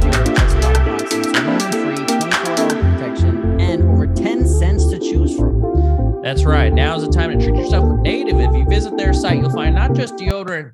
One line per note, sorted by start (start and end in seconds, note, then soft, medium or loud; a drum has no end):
0.00 0.11 A#3 medium
0.00 0.11 D4 medium
0.00 0.11 F4 medium
0.00 2.80 G4 medium
0.00 0.11 G4 medium
0.00 0.11 A4 loud
0.00 2.83 E5 medium
0.00 closed hi-hat soft
0.13 0.23 A1 medium
0.13 clap medium
0.13 open hi-hat loud
0.25 0.60 A#3 loud
0.25 0.60 D4 medium
0.25 0.61 F4 medium
0.25 0.61 G4 medium
0.25 0.61 A4 loud
0.25 closed hi-hat medium
0.37 kick loud
0.37 clap loud
0.50 0.82 C2 medium
0.50 closed hi-hat medium
0.62 0.76 A4 loud
0.62 open hi-hat medium
0.75 cross-stick medium
0.75 closed hi-hat medium
0.85 1.02 A#3 medium
0.85 1.02 C4 medium
0.85 1.02 D4 medium
0.85 1.02 E4 medium
0.85 1.03 A4 medium
0.99 closed hi-hat medium
1.10 1.45 A#3 medium
1.10 1.45 C4 medium
1.10 1.45 D4 medium
1.10 1.45 E4 medium
1.10 1.45 A4 medium
1.10 open hi-hat loud
1.24 closed hi-hat medium
1.35 clap loud
1.47 1.57 A#3 medium
1.47 1.57 C4 medium
1.47 1.57 D4 medium
1.47 1.57 E4 medium
1.47 1.58 A4 loud
1.59 1.74 G4 medium
1.59 open hi-hat loud
1.72 1.87 A#3 medium
1.72 1.88 C4 medium
1.72 1.88 D4 medium
1.72 1.88 E4 medium
1.72 1.88 A4 loud
1.72 closed hi-hat medium
1.97 closed hi-hat soft
2.08 2.18 A#3 medium
2.08 2.18 C4 medium
2.08 2.19 D4 medium
2.08 2.19 E4 medium
2.08 2.43 G4 medium
2.08 2.19 A#4 medium
2.08 open hi-hat loud
2.21 closed hi-hat medium
2.33 clap loud
2.45 2.53 E4 medium
2.45 closed hi-hat medium
2.57 2.79 A#3 medium
2.57 2.79 C4 medium
2.57 2.79 D4 medium
2.57 2.65 E4 medium
2.57 2.79 E4 medium
2.57 2.79 A4 loud
2.57 open hi-hat loud
2.70 cross-stick medium
2.70 closed hi-hat medium
2.81 2.91 F2 medium
2.81 2.98 A3 medium
2.81 2.98 C4 medium
2.81 10.31 G4 medium
2.81 2.98 G4 medium
2.81 10.31 G5 medium
3.06 3.40 A3 medium
3.06 3.40 C4 medium
3.06 3.40 E4 medium
3.06 3.40 F4 medium
3.06 3.40 G4 medium
3.19 3.27 F2 medium
3.43 3.52 F1 medium
3.43 3.64 A3 medium
3.43 3.64 C4 medium
3.43 3.64 E4 medium
3.43 3.65 F4 medium
3.43 3.65 A4 medium
3.55 3.64 F1 medium
3.67 3.89 A3 medium
3.67 3.89 C4 medium
3.67 3.89 E4 medium
3.67 3.89 F4 medium
3.67 3.89 G4 medium
3.67 3.75 C5 medium
3.79 3.98 F2 medium
3.79 3.87 C5 medium
3.91 4.01 A3 medium
3.91 4.01 C4 medium
3.91 4.01 E4 medium
3.91 4.01 F4 medium
3.91 4.01 G4 loud
4.04 4.13 F1 medium
4.15 4.51 A3 medium
4.15 4.51 C4 medium
4.15 4.51 E4 medium
4.15 4.51 F4 medium
4.15 4.51 G4 loud
4.40 4.72 D2 medium
4.53 4.67 A4 medium
4.76 4.86 D2 medium
4.76 4.92 C4 medium
4.76 4.93 D4 medium
4.76 4.93 E4 medium
4.76 4.93 F4 medium
4.76 4.91 G4 medium
4.76 4.93 A4 medium
5.01 5.35 C4 medium
5.01 5.35 D4 medium
5.01 5.35 E4 medium
5.01 5.35 F4 medium
5.01 5.35 A4 medium
5.14 5.23 D2 medium
5.38 5.47 A1 medium
5.38 5.47 C4 medium
5.38 5.47 D4 medium
5.38 5.48 E4 medium
5.38 5.48 F4 medium
5.38 5.48 A4 loud
5.50 5.60 A1 medium
5.62 5.77 C4 medium
5.62 5.78 D4 medium
5.62 5.78 E4 medium
5.62 5.78 F4 medium
5.62 5.99 F4 loud
5.62 5.78 A4 medium
5.74 5.93 D2 medium
5.98 6.08 A1 medium
5.98 6.09 C4 medium
5.98 6.09 D4 medium
5.98 6.09 E4 medium
5.98 6.09 F4 medium
5.98 6.09 C5 medium
6.36 6.67 D2 medium
6.47 6.69 C4 medium
6.47 6.69 D4 medium
6.47 6.69 E4 medium
6.47 6.69 F4 medium
6.47 6.69 A4 medium
6.71 6.81 D2 medium
6.71 6.88 A#3 medium
6.71 6.88 D4 medium
6.71 6.88 F4 medium
6.71 6.88 G4 medium
6.71 6.88 A4 medium
6.96 7.30 A#3 medium
6.96 7.30 D4 medium
6.96 7.30 F4 medium
6.96 7.30 G4 medium
6.96 7.31 A4 medium
7.09 7.18 D2 medium
7.33 7.42 A1 medium
7.33 7.54 A#3 medium
7.33 7.55 D4 medium
7.33 7.55 F4 medium
7.33 7.55 G4 medium
7.33 7.55 A#4 medium
7.45 7.55 A1 medium
7.57 7.79 A#3 medium
7.57 7.79 D4 medium
7.57 7.79 F4 medium
7.57 7.79 G4 medium
7.57 7.79 A4 medium
7.57 7.65 C5 medium
7.69 7.88 D2 medium
7.69 7.78 C5 medium
7.82 7.92 A#3 medium
7.82 7.92 D4 medium
7.82 7.92 F4 medium
7.82 7.92 G4 medium
7.82 7.92 A4 loud
7.94 8.03 A1 medium
8.06 8.41 A#3 medium
8.06 8.41 D4 medium
8.06 8.41 F4 medium
8.06 8.41 G4 medium
8.06 8.41 A4 loud
8.31 8.62 C2 medium
8.42 8.57 A4 medium
8.66 8.77 C2 medium
8.66 8.83 A#3 medium
8.66 8.83 C4 medium
8.66 8.83 D4 medium
8.66 8.83 E4 medium
8.66 8.83 A4 medium
8.91 9.25 A#3 medium
8.91 9.26 C4 medium
8.91 9.26 D4 medium
8.91 9.26 E4 medium
8.91 9.26 A4 medium
9.04 9.13 C2 medium
9.28 9.37 C3 medium
9.28 9.38 A#3 medium
9.28 9.38 C4 medium
9.28 9.38 D4 medium
9.28 9.38 E4 medium
9.28 9.39 A4 medium
9.40 9.50 C3 loud
9.40 9.54 G4 medium
9.53 9.68 A#3 medium
9.53 9.68 C4 medium
9.53 9.68 D4 medium
9.53 9.69 E4 medium
9.53 9.69 A4 medium
9.64 9.83 C2 medium
9.89 9.98 C3 medium
9.89 9.99 A#3 medium
9.89 9.99 C4 medium
9.89 9.99 D4 medium
9.89 9.99 E4 medium
9.89 10.24 G4 medium
9.89 9.99 A#4 medium
10.26 10.31 C2 medium
10.26 10.31 E4 medium